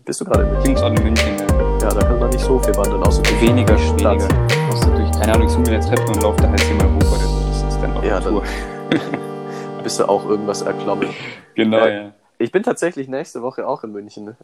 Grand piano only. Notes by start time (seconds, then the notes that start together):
0.34 D5
0.55 C5
0.76 D5
1.18 D5
1.49 C5
1.59 A#4
2.01 D5
2.22 C5
2.42 A#4
2.63 D5
2.85 A#4
3.06 A4
3.26 A#4
3.47 D5
3.68 A#4
3.88 A4
4.09 A#4
4.50 A#4
4.82 A4
4.92 G4
5.34 A#4
5.55 A4
5.76 G4
5.97 A#4
6.17 A4
6.38 G4
6.59 A#4
7.01 A#4